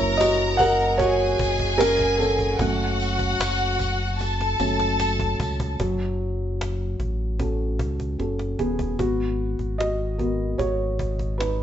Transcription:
Already playing: F#1 F#3 A#3 C#4 E4 A#4 C#5 A#5
0.17 F#4 D#5, cajon slap, tambourine
0.57 A#4 F#5, cajon bass, tambourine
0.98 F#4 G#4 C#5 G#5, cajon bass, tambourine
1.39 F#1, cajon bass, tambourine
1.59 cajon bass
1.78 C#4 A#4, cajon slap, tambourine
1.99 cajon bass
2.18 C#4 A4, tambourine
2.39 cajon bass
2.59 F#1 F#3 A3 C#4 F#4 F#5, cajon bass, tambourine
3.00 tambourine
3.19 cajon bass
3.39 F#1, cajon slap, tambourine
3.79 cajon bass, tambourine
4.19 A4 A5, cajon slap, tambourine
4.41 cajon slap
4.59 F#1 F#3 A3 C#4, cajon slap, tambourine
4.80 cajon slap
4.99 cajon slap, tambourine
5.20 cajon bass
5.39 C#2, cajon bass, tambourine
5.60 cajon bass
5.79 F#1 F#3, cajon bass
6.61 cajon slap
6.99 A1, cajon bass
7.39 C#4 F#4 A4, cajon bass
7.79 C#2, cajon bass
8.00 cajon bass
8.19 F#1 C#4 F#4 A4, cajon slap
8.39 cajon slap
8.59 D#1 B3 G#4, cajon bass
8.79 cajon bass
8.99 G#1 B3 F#4, cajon bass
9.59 G#1, cajon bass
9.78 F#4 D#5, cajon slap
10.18 B3 F#4 A#4, cajon bass
10.58 G#1 F#4 C#5, cajon bass
10.99 cajon bass
11.19 cajon bass
11.38 D#4 B4, cajon slap

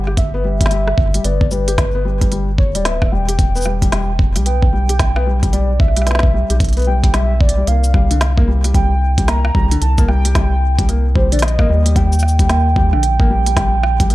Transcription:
Already playing: G1
0.07 G4, cross-stick
0.17 E5, kick, closed hi-hat
0.34 B3
0.44 G3
0.61 G3, kick, closed hi-hat
0.66 snare
0.71 G3, closed hi-hat
0.88 cross-stick
0.98 G1, kick
1.14 G3, closed hi-hat
1.24 G1 B3 D5, closed hi-hat
1.41 kick
1.51 G3 B4, cabasa
1.68 G4, closed hi-hat
1.78 kick, snare, closed hi-hat
1.95 B3
2.05 G3
2.21 G3, kick, closed hi-hat
2.32 G3, closed hi-hat
2.58 C#5, kick
2.75 D1 G3 D5, closed hi-hat
2.85 B3 E5, snare, closed hi-hat
3.02 kick, cross-stick
3.12 E1 G3 G5
3.29 G4, closed hi-hat
3.39 kick, closed hi-hat
3.55 B3, cabasa
3.57 cabasa
3.60 cabasa
3.62 cabasa
3.64 G3, cross-stick, cabasa
3.82 G3, kick, closed hi-hat
3.92 G3, snare, closed hi-hat
4.19 kick
4.36 B1 G3, cross-stick, closed hi-hat
4.46 B3 G5, closed hi-hat
4.63 kick
4.73 G3
4.89 G4, closed hi-hat
4.99 kick, snare, closed hi-hat
5.16 B3, cross-stick
5.26 G3
5.43 G3, kick, closed hi-hat
5.53 G3 D5, closed hi-hat
5.80 E5, kick, cross-stick
5.88 cross-stick
5.96 G3, cross-stick, closed hi-hat
6.02 cross-stick
6.07 B3, snare, closed hi-hat
6.11 snare
6.15 snare
6.19 snare
6.23 kick
6.33 G3
6.50 B1 G4, closed hi-hat
6.60 kick, closed hi-hat
6.64 closed hi-hat
6.69 closed hi-hat
6.73 closed hi-hat
6.77 B3, closed hi-hat
6.79 closed hi-hat
6.82 closed hi-hat
6.87 G3 G5
7.04 G3 G5, kick, closed hi-hat
7.14 G3 E5, snare, closed hi-hat
7.41 D5, kick
7.49 closed hi-hat
7.57 G3
7.67 C2 A#3 F5, closed hi-hat
7.84 cabasa
7.94 G3, kick, cross-stick
8.11 D3, closed hi-hat
8.21 snare, closed hi-hat
8.38 A#3, kick
8.48 G3
8.64 G3, cross-stick, closed hi-hat
8.75 G3 G5, kick, closed hi-hat
9.18 G3, kick, closed hi-hat
9.28 A#3 A#5, snare, closed hi-hat
9.45 cross-stick
9.55 C2 G3, kick
9.71 D3, closed hi-hat
9.82 C2 A5, closed hi-hat
9.98 A#3, kick, cabasa
10.08 G3 G5, cross-stick
10.25 G3, closed hi-hat
10.35 G3, kick, snare, closed hi-hat
10.79 G3, kick, closed hi-hat
10.89 A#3, closed hi-hat
11.16 G3 C5, kick
11.32 A#1 D3 D5, closed hi-hat
11.39 snare, closed hi-hat
11.42 D#5, closed hi-hat
11.48 closed hi-hat
11.59 A#3, kick, cross-stick
11.69 D#2 G3
11.86 G3, closed hi-hat
11.96 G3 G5, kick, closed hi-hat
12.13 cabasa
12.19 cross-stick, cabasa
12.28 cabasa
12.39 G3, kick, closed hi-hat
12.49 A#3, snare, closed hi-hat
12.76 G3, kick
12.93 A#1 D3, cross-stick
13.03 closed hi-hat
13.20 A#3, kick
13.30 G3
13.46 G3, closed hi-hat
13.57 G3, kick, snare, closed hi-hat
13.83 cross-stick
14.00 G3, kick, closed hi-hat
14.10 A#3, closed hi-hat

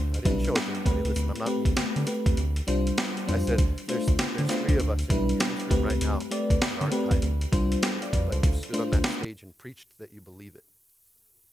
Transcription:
Already playing: D2
0.14 closed hi-hat
0.25 B1 G3 D4 E4 B4, kick, closed hi-hat
0.45 closed hi-hat
0.55 snare, closed hi-hat
0.75 closed hi-hat
0.85 D2 A3 C4 G4 B4, kick, closed hi-hat
1.05 C#2, closed hi-hat
1.16 D2, closed hi-hat
1.36 closed hi-hat
1.46 A3 C4 G4 B4, closed hi-hat
1.65 D2, kick, closed hi-hat
1.77 D3, snare, closed hi-hat
1.96 D3, closed hi-hat
2.06 A3 C4 G4 B4, closed hi-hat
2.26 E2, kick, closed hi-hat
2.37 D2, closed hi-hat
2.56 closed hi-hat
2.67 C2 G3 D4 F4 C5, closed hi-hat
2.87 closed hi-hat
2.98 snare, closed hi-hat
3.17 closed hi-hat
3.27 F2 G3 D4 F4 C5, closed hi-hat
3.47 C#2, closed hi-hat
3.58 D2, kick, closed hi-hat
3.78 closed hi-hat
3.88 A3 D4 F4 C5, closed hi-hat
4.08 D2, kick, closed hi-hat
4.19 D3, snare, closed hi-hat
4.38 D3, closed hi-hat
4.49 A3 D4 F4 C5, snare, closed hi-hat
4.69 D2, kick, closed hi-hat
4.80 D2, closed hi-hat
4.99 closed hi-hat
5.09 B1 G3 D4 E4 B4, kick, closed hi-hat
5.29 closed hi-hat
5.40 snare, closed hi-hat
5.60 closed hi-hat
5.70 D2 A3 C4 G4 B4, kick, closed hi-hat
5.90 C#2, closed hi-hat
6.01 D2, closed hi-hat
6.20 closed hi-hat
6.31 A3 C4 G4 D5, closed hi-hat
6.50 D2, kick, closed hi-hat
6.62 D3, snare, closed hi-hat
6.81 D3, closed hi-hat
6.91 A3 C4 G4 B4, closed hi-hat
7.11 E2, kick, closed hi-hat
7.22 D2, closed hi-hat
7.41 closed hi-hat
7.52 C2 G3 D4 F4 C5, kick, closed hi-hat
7.72 closed hi-hat
7.83 A4 C5, snare, closed hi-hat
8.02 D5 F5, closed hi-hat
8.13 F2 B4 D5, kick, closed hi-hat
8.32 C#2 A4 C5, closed hi-hat
8.43 D2, kick, closed hi-hat
8.63 closed hi-hat
8.73 A3 D4 F4 C5, closed hi-hat
8.93 D2, kick, closed hi-hat
9.04 D3, snare, closed hi-hat

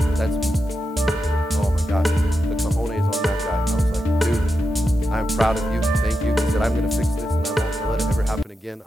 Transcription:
Already playing: D2
0.00 A3, kick, cabasa
0.16 open hi-hat, cabasa
0.26 D1 D4
0.42 C2, open hi-hat, cabasa
0.54 kick, cabasa
0.69 A4, cabasa
0.96 C2 D5, open hi-hat, cabasa
1.08 kick, cross-stick, cabasa
1.23 D2 A4, open hi-hat, cabasa
1.50 D2 A3, open hi-hat, cabasa
1.62 D#2, kick, cabasa
1.78 open hi-hat, cabasa
1.89 D#2 D4
2.05 cross-stick, open hi-hat, cabasa
2.16 A3, kick, cabasa
2.32 open hi-hat, cabasa
2.43 D#1 D4
2.58 A#1, open hi-hat, cabasa
2.71 kick, cabasa
2.86 A4, cabasa
2.97 G2
3.13 D5, open hi-hat, cabasa
3.24 kick, cross-stick, cabasa
3.39 A4, open hi-hat, cabasa
3.51 A#1
3.67 A3, open hi-hat, cabasa
3.79 kick, cabasa
3.94 open hi-hat, cabasa
4.05 D#2 D4
4.21 cross-stick, open hi-hat, cabasa
4.32 A3, kick, cabasa
4.49 open hi-hat, cabasa
4.59 D#1 D4
4.75 A#1, open hi-hat, cabasa
4.87 kick, cabasa
5.02 A4, cabasa
5.14 D#1
5.29 A3, open hi-hat, cabasa
5.40 A3, kick, cross-stick, cabasa
5.55 C5, open hi-hat, cabasa
5.68 A#1
5.82 D#2 D5, open hi-hat, cabasa
5.95 C2, kick, cabasa
6.11 open hi-hat, cabasa
6.21 C2 D4
6.37 cross-stick, open hi-hat, cabasa
6.48 A3, kick, cabasa
6.64 open hi-hat, cabasa
6.75 G1 D4
6.91 A#1, open hi-hat, cabasa
7.03 kick, cabasa
7.17 A4, cabasa
7.30 D#2
7.44 D5, open hi-hat, cabasa
7.57 kick, cross-stick, cabasa
7.72 A4, open hi-hat, cabasa
7.84 G1
7.99 A3, open hi-hat, cabasa
8.11 kick, cabasa
8.27 open hi-hat, cabasa
8.37 C2 D4

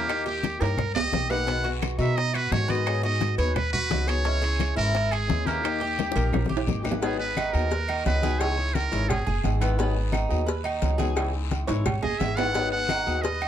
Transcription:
Already playing: D#2 A#3 G4
0.08 D#3 A#3 D#4 G4, high bongo, high conga, high timbale, long guiro, claves
0.26 A#3 D#4 G4, high bongo, high conga
0.43 high bongo, high conga, high timbale, short guiro
0.59 G2 A#3 D#4 G4 A#4, high bongo, high conga, high timbale, short guiro
0.77 muted steel-string acoustic guitar stroke, high bongo, high conga, low conga, long guiro, claves
0.95 C#2 G4 D#5, low timbale
1.11 B1 D#3 A#3 D#4 G4, high bongo, low bongo, high conga, low timbale, short guiro
1.30 A#3 D#4 G4 B4 F#5, high bongo, low timbale, short guiro, claves
1.46 B2 D#3 G#3 B3 F#4, high bongo, high conga, high timbale, long guiro
1.64 G#3 B3 F#4, high conga, high timbale
1.82 high bongo, high conga, high timbale, short guiro, claves
1.98 B2 D#3 G#3 B3 D#4 F#4 E5, high conga, short guiro
2.17 D#5, muted steel-string acoustic guitar stroke, high bongo, high conga, high timbale, long guiro
2.34 F#4 B4, high conga, high timbale, claves
2.52 G#2 D#3 G#3 B3 F#4 C#5, high bongo, low bongo, high conga, low timbale, short guiro
2.68 D#3 G#3 B3 F#4 D#5, high conga, high timbale, short guiro
2.86 D#3 F#3 B3 D#4 G#4, high bongo, high conga, high timbale, long guiro, claves
3.03 B3 D#4 F#4 G#4 D#5, high bongo, high conga
3.21 high bongo, high conga, high timbale, short guiro
3.38 D#2 F#3 B3 D#4 G#4 B4 C#5, high bongo, high conga, high timbale, short guiro
3.55 B4, muted steel-string acoustic guitar stroke, high bongo, high conga, low conga, high timbale, long guiro, claves
3.73 F#4 B4, high conga, low conga
3.90 C#2 F#3 B3 D#4 G#4, high bongo, low bongo, high conga, high timbale, low timbale, short guiro
4.07 F#3 B3 D#4 G#4 C#5, high bongo, high timbale, short guiro, claves
4.24 C#3 E3 G#3 C#4 E4, high bongo, high conga, high timbale, long guiro
4.42 G#3 C#4 E4 G#4, high conga, high timbale
4.59 high bongo, high conga, high timbale, short guiro, claves
4.76 G#1 E3 G#3 C#4 E4 A#4, high conga, short guiro
4.93 muted steel-string acoustic guitar stroke, high bongo, high conga, high timbale, long guiro
5.11 G#4, high conga, high timbale, claves
5.27 D#2 E3 G#3 C#4 E4, high bongo, low bongo, high conga, short guiro
5.45 E3 G#3 A#3 C#4 E4 G4, high conga, high timbale, short guiro
5.62 D#3 A#3 D#4 G4, high bongo, high conga, high timbale, long guiro, claves
5.80 A#3 D#4 G4, high bongo, high conga
5.98 high bongo, high conga, high timbale, short guiro
6.12 D#4 G4 A#4, high bongo, short guiro
6.16 A#1 A#3, high conga, high timbale
6.32 muted steel-string acoustic guitar stroke, low bongo, low conga, high timbale, long guiro, claves
6.46 G4, low bongo
6.50 A#1, high conga
6.57 high timbale
6.67 G#1 D#3 A#3 D#4 G4, low bongo, low conga, short guiro
6.83 A#3 D#4 G4 B4, low conga, short guiro, claves
6.91 low bongo, low timbale
7.01 D#3 F#3 B3 D#4 G#4, cowbell, high conga, low agogo, long guiro
7.18 B3 D#4 G#4 B4, high conga
7.36 D#4, cowbell, high conga, low agogo, short guiro, claves
7.53 D#2 F#3 B3 D#4 G#4 A#4, high conga, low agogo, short guiro
7.70 B4, muted steel-string acoustic guitar stroke, cowbell, high conga, long guiro
7.88 D#4, high conga, low agogo, claves
8.05 C#2 F#3 B3 D#4 G#4 B4, cowbell, high conga, low timbale, low agogo, short guiro
8.22 F#3 B3 D#4 G#4, cowbell, high conga, low agogo, short guiro
8.39 C#3 E3 G#3 D#4 E4 C#5, cowbell, high conga, low agogo, long guiro, claves
8.57 G#3 D#4 E4, high conga
8.74 A#4, cowbell, high conga, low agogo, short guiro
8.92 G#1 E3 G#3 D#4 E4 C#5, cowbell, high conga, short guiro
9.09 G#4, muted steel-string acoustic guitar stroke, cowbell, high conga, low conga, low agogo, long guiro, claves
9.27 F#1 G#4, high conga, low conga
9.43 G#1 E3 G#3 D#4 E4, cowbell, high conga, low timbale, low agogo, short guiro
9.60 E3 G#3 B3 D#4 E4, cowbell, high conga, low agogo, short guiro, claves
9.78 D#3 F#3 B3 D#4 G#4, cowbell, high conga, low agogo, long guiro
9.95 B3 D#4 G#4, high conga
10.12 D#4, cowbell, high conga, low agogo, short guiro, claves
10.29 D#2 F#3 B3 D#4 G#4, high conga, low agogo, short guiro
10.46 B4, muted steel-string acoustic guitar stroke, cowbell, high conga, long guiro
10.64 D#4, high conga, low agogo, claves
10.81 C#2 F#3 B3 D#4 G#4, cowbell, high conga, low agogo, short guiro
10.98 F#3 B3 D#4 G#4, cowbell, high conga, low agogo, short guiro
11.15 C#3 E3 G#3 D#4 E4, cowbell, high conga, low agogo, long guiro, claves
11.33 G#3 D#4 E4, high conga
11.51 cowbell, high conga, low agogo, short guiro
11.67 G#1 E3 G#3 D#4 E4 C#5, cowbell, high conga, high timbale, short guiro
11.85 muted steel-string acoustic guitar stroke, cowbell, high conga, low conga, low agogo, long guiro, claves
12.02 F#1 G#4 D#5, high conga, low conga, low timbale
12.19 G#1 E3 G#3 D#4 E4 E5, cowbell, high conga, low timbale, low agogo, short guiro
12.37 E3 G#3 B3 D#4 E4 F#5, cowbell, low timbale, low agogo, short guiro, claves
12.54 D#3 F#3 B3 D#4 G#4, cowbell, high conga, low agogo, long guiro
12.71 B3 D#4 G#4 F#5, high conga
12.89 D#4, cowbell, high conga, low agogo, short guiro, claves
13.06 D#2 F#3 B3 D#4 G#4, high conga, low agogo, short guiro
13.22 B4 D#5, muted steel-string acoustic guitar stroke, cowbell, high conga, long guiro
13.41 D#4, high conga, low agogo, claves

